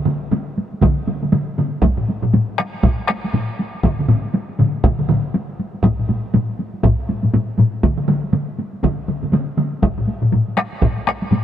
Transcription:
0.06 taiko mid medium
0.06 taiko high soft
0.23 taiko high soft
0.31 taiko mid medium
0.31 taiko high medium
0.48 taiko high soft
0.58 taiko high soft
0.73 taiko high soft
0.81 taiko medium
0.81 taiko mid medium
0.81 taiko high medium
0.98 taiko high soft
1.07 taiko mid medium
1.07 taiko high soft
1.23 taiko mid medium
1.23 taiko high soft
1.33 taiko mid medium
1.33 taiko high medium
1.48 taiko high soft
1.58 taiko mid medium
1.58 taiko high soft
1.82 taiko medium
1.82 taiko high medium
1.97 taiko low-mid medium
1.97 taiko high soft
2.09 taiko high soft
2.23 taiko low-mid medium
2.23 taiko high soft
2.33 taiko low-mid medium
2.33 taiko high medium
2.49 taiko high soft
2.58 taiko rim medium
2.58 taiko high soft
2.74 taiko high soft
2.83 taiko loud
2.83 taiko low-mid medium
2.83 taiko high medium
2.99 taiko high soft
3.08 taiko rim medium
3.08 taiko high soft
3.24 taiko high soft
3.34 taiko low-mid medium
3.34 taiko high medium
3.50 taiko high soft
3.59 taiko high soft
3.75 taiko high soft
3.83 taiko loud
3.83 taiko low-mid medium
3.83 taiko mid medium
3.83 taiko high medium
3.99 taiko low-mid medium
3.99 taiko mid medium
3.99 taiko high soft
4.08 taiko low-mid medium
4.08 taiko mid medium
4.08 taiko high soft
4.24 taiko high soft
4.34 taiko high medium
4.49 taiko high soft
4.59 taiko low-mid medium
4.59 taiko mid medium
4.59 taiko high soft
4.75 taiko high soft
4.84 taiko loud
4.84 taiko low-mid medium
4.84 taiko mid medium
4.84 taiko high medium
4.99 taiko low-mid medium
4.99 taiko mid medium
4.99 taiko high soft
5.09 taiko low-mid medium
5.09 taiko mid medium
5.09 taiko high soft
5.34 taiko high medium
5.49 taiko high soft
5.59 taiko high soft
5.74 taiko high soft
5.84 taiko loud
5.84 taiko low-mid medium
5.84 taiko high medium
5.99 taiko low-mid medium
5.99 taiko high soft
6.09 taiko low-mid medium
6.09 taiko high soft
6.25 taiko high soft
6.34 taiko low-mid medium
6.34 taiko high medium
6.49 taiko high soft
6.59 taiko high soft
6.74 taiko high soft
6.83 taiko medium
6.83 taiko low-mid medium
6.83 taiko high medium
6.99 taiko high soft
7.09 taiko low-mid medium
7.09 taiko high medium
7.23 taiko low-mid medium
7.23 taiko high soft
7.34 taiko low-mid medium
7.34 taiko high medium
7.49 taiko high soft
7.59 taiko low-mid medium
7.59 taiko high medium
7.74 taiko high soft
7.83 taiko medium
7.83 taiko mid medium
7.83 taiko high medium
7.98 taiko mid medium
7.98 taiko high soft
8.08 taiko mid medium
8.08 taiko high medium
8.23 taiko high soft
8.33 taiko mid medium
8.33 taiko high medium
8.48 taiko high soft
8.59 taiko high soft
8.73 taiko high soft
8.83 taiko medium
8.83 taiko mid medium
8.83 taiko high medium
8.98 taiko high soft
9.08 taiko mid medium
9.08 taiko high soft
9.23 taiko mid medium
9.23 taiko high soft
9.32 taiko mid medium
9.32 taiko high medium
9.48 taiko high soft
9.57 taiko mid medium
9.57 taiko high soft
9.73 taiko high soft
9.82 taiko medium
9.82 taiko high medium
9.98 taiko low-mid medium
9.98 taiko high soft
10.07 taiko high soft
10.22 taiko low-mid medium
10.22 taiko high soft
10.32 taiko low-mid medium
10.32 taiko high medium
10.48 taiko high soft
10.57 taiko rim medium
10.57 taiko high soft
10.73 taiko high soft
10.82 taiko medium
10.82 taiko low-mid medium
10.82 taiko high medium
10.97 taiko high soft
11.07 taiko rim medium
11.07 taiko high soft
11.22 taiko high soft
11.31 taiko low-mid medium
11.31 taiko high medium

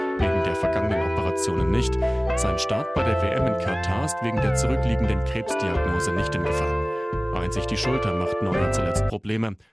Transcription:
0.00 0.19 C#4 medium
0.00 0.18 F#4 medium
0.00 0.20 F#4 soft
0.00 0.20 A4 medium
0.00 0.22 A4 medium
0.00 0.20 B4 soft
0.19 0.47 E2 loud
0.19 0.63 E4 medium
0.19 0.86 E4 medium
0.19 0.85 G4 medium
0.19 0.63 G4 medium
0.19 0.86 B4 loud
0.19 0.62 B4 medium
0.19 0.62 E5 medium
0.63 1.25 E2 medium
0.63 0.89 E4 soft
0.63 0.89 B4 medium
0.63 0.89 E5 medium
0.89 2.03 E4 medium
0.89 2.25 E4 medium
0.89 2.24 G4 medium
0.89 2.01 G4 medium
0.89 2.01 B4 medium
0.89 1.86 B4 medium
0.89 2.01 E5 medium
1.58 2.48 B1 medium
1.86 2.30 A4 medium
2.02 2.27 E4 soft
2.02 2.27 B4 medium
2.02 2.28 E5 medium
2.26 2.71 E4 medium
2.26 2.70 G4 medium
2.26 2.92 B4 medium
2.26 2.71 B4 medium
2.26 2.69 E5 medium
2.30 2.94 G4 medium
2.30 2.94 D5 medium
2.71 2.96 E4 soft
2.71 2.97 B4 soft
2.71 2.97 E5 soft
2.95 3.24 F2 medium
2.95 3.38 E4 medium
2.95 3.39 F4 medium
2.95 3.38 A4 medium
2.95 3.61 C5 medium
2.95 3.39 C5 medium
2.99 3.63 A4 medium
2.99 3.69 E5 medium
3.39 4.02 F2 medium
3.39 3.66 E4 soft
3.39 3.66 F4 soft
3.39 3.66 A4 medium
3.64 4.78 F4 medium
3.64 5.03 C5 medium
3.64 4.30 F5 medium
3.64 4.39 A5 medium
3.69 4.77 A4 medium
3.69 4.33 C5 medium
4.33 5.42 C5 medium
4.37 5.26 C2 medium
4.37 5.45 A4 medium
4.37 5.45 F5 medium
4.77 5.03 F4 soft
4.77 5.03 A4 medium
5.03 5.47 F4 medium
5.03 5.45 A4 medium
5.03 5.47 C5 medium
5.46 5.74 E4 soft
5.46 5.73 F4 soft
5.46 5.72 G4 medium
5.46 5.74 A4 medium
5.50 5.74 D4 medium
5.50 5.76 B4 medium
5.74 6.03 D2 loud
5.74 6.17 F4 medium
5.74 6.41 F4 medium
5.74 6.40 A4 medium
5.74 6.16 A4 medium
5.74 6.17 C5 medium
5.74 6.45 C5 medium
5.74 6.15 D5 medium
6.16 6.80 D2 loud
6.16 6.43 F4 soft
6.16 6.44 A4 medium
6.16 6.43 D5 medium
6.43 7.56 F4 medium
6.43 7.80 F4 medium
6.43 7.78 A4 medium
6.43 7.55 A4 medium
6.43 7.55 C5 medium
6.43 7.85 C5 medium
6.43 7.56 D5 medium
7.13 8.03 A1 medium
7.56 7.82 F4 medium
7.56 7.82 A4 medium
7.56 7.82 D5 medium
7.83 8.26 F4 medium
7.83 8.50 F4 medium
7.83 8.48 A4 medium
7.83 8.25 A4 medium
7.83 8.26 C5 medium
7.83 8.25 D5 medium
7.83 8.53 D5 medium
8.26 8.53 F4 soft
8.26 8.52 A4 soft
8.26 8.52 D5 soft
8.52 8.80 G1 loud
8.52 8.96 C4 medium
8.52 8.95 G4 medium
8.52 9.10 G4 medium
8.52 8.95 C5 medium
8.52 9.10 C5 medium
8.52 8.94 D5 medium
8.52 9.10 E5 loud
8.95 9.10 G1 loud
8.95 9.10 C4 medium
8.95 9.10 G4 medium
8.95 9.10 D5 medium

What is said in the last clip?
wegen der vergangenen Operationen nicht. Sein Start bei der WM in Katar ist wegen der zurückliegenden Krebsdiagnose nicht in Gefahr. Einzig die Schulter macht Neuer zuletzt Probleme,